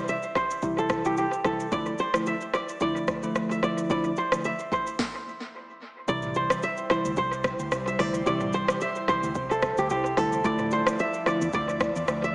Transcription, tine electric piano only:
0.00 0.15 C3 medium
0.00 0.15 E3 medium
0.00 0.15 G3 medium
0.00 0.15 E4 medium
0.63 1.01 C3 medium
0.63 1.01 E3 medium
0.63 1.01 G3 medium
0.63 1.02 E4 loud
1.05 1.24 C3 medium
1.05 1.24 E3 medium
1.05 1.24 G3 medium
1.05 1.25 E4 medium
1.44 1.65 C3 medium
1.44 1.65 E3 medium
1.44 1.65 G3 medium
1.44 1.66 E4 medium
1.72 1.92 D3 loud
1.72 1.93 F3 medium
1.72 1.93 A3 medium
1.72 1.93 E4 loud
2.14 2.33 D3 medium
2.14 2.33 F3 medium
2.14 2.34 A3 medium
2.14 2.34 E4 medium
2.81 3.19 D3 medium
2.81 3.20 F3 medium
2.81 3.20 A3 medium
2.81 3.20 E4 loud
3.23 3.60 D3 medium
3.23 3.60 F3 medium
3.23 3.60 A3 medium
3.23 3.60 E4 medium
3.62 3.88 D3 medium
3.62 3.88 F3 medium
3.62 3.88 A3 medium
3.62 3.88 E4 medium
3.90 4.11 D3 medium
3.90 4.11 F3 medium
3.90 4.11 A3 medium
3.90 4.11 E4 loud
4.32 4.51 D3 medium
4.32 4.52 F3 medium
4.32 4.52 A3 medium
4.32 4.52 E4 medium
6.08 6.59 C3 loud
6.08 6.59 E3 medium
6.08 6.59 G3 medium
6.08 6.59 E4 loud
6.90 7.11 C3 medium
6.90 7.11 E3 medium
6.90 7.11 G3 medium
6.90 7.11 E4 medium
7.99 8.20 C3 medium
7.99 8.20 E3 medium
7.99 8.20 G3 medium
7.99 8.20 E4 medium
8.26 8.77 C3 loud
8.26 8.77 E3 medium
8.26 8.77 G3 medium
8.26 8.77 E4 loud
9.08 9.29 C3 medium
9.08 9.29 E3 medium
9.08 9.29 G3 medium
9.08 9.29 E4 medium
10.17 10.38 C3 medium
10.17 10.38 E3 medium
10.17 10.38 G3 medium
10.17 10.38 E4 medium
10.44 10.95 D3 loud
10.44 10.95 F3 medium
10.44 10.95 A3 medium
10.44 10.95 E4 loud
11.26 11.47 D3 medium
11.26 11.47 F3 medium
11.26 11.47 A3 medium
11.26 11.47 E4 medium

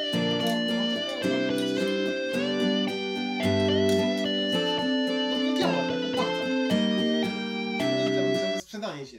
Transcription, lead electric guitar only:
0.00 0.39 D5 medium
0.41 1.25 D5 medium
1.22 1.50 C5 medium
1.50 1.77 B4 medium
1.78 2.34 C5 medium
2.32 2.83 D5 medium
2.88 3.44 G5 loud
3.40 3.68 E5 medium
3.70 4.25 E5 medium
4.25 4.77 D5 medium
4.78 5.63 D5 medium
5.62 5.89 C5 medium
5.90 6.14 B4 medium
6.14 6.72 C5 medium
6.70 7.21 D#5 medium
7.23 7.80 G5 medium
7.80 8.05 E5 medium
8.07 8.60 E5 medium

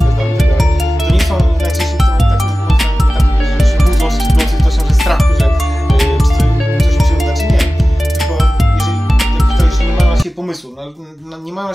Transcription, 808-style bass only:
0.00 0.38 A2 loud
0.40 0.59 D2 loud
0.60 1.08 D2 loud
1.10 1.31 D2 loud
1.30 1.39 E2 loud
1.40 1.71 D2 loud
1.70 1.86 E2 loud
1.85 1.99 D2 loud
2.00 2.19 G1 loud
2.20 2.68 G2 loud
2.70 2.99 G1 loud
3.00 3.19 G1 loud
3.20 3.58 G1 loud
3.60 3.79 G1 loud
3.80 4.28 G1 loud
4.30 4.59 G1 loud
4.60 4.89 G1 loud
4.90 5.19 G1 loud
5.20 5.39 D2 loud
5.40 5.88 D2 loud
5.90 6.19 D2 loud
6.20 6.39 D2 loud
6.40 6.78 A2 loud
6.80 6.99 D2 loud
7.00 7.48 D2 loud
7.50 7.71 D2 loud
7.70 7.79 E2 loud
7.80 8.11 D2 loud
8.10 8.26 E2 loud
8.25 8.39 D2 loud
8.40 8.59 G1 loud
8.60 9.08 G2 loud
9.10 9.39 G1 loud
9.40 9.59 G1 loud
9.60 9.98 G1 loud
10.00 10.19 G1 loud

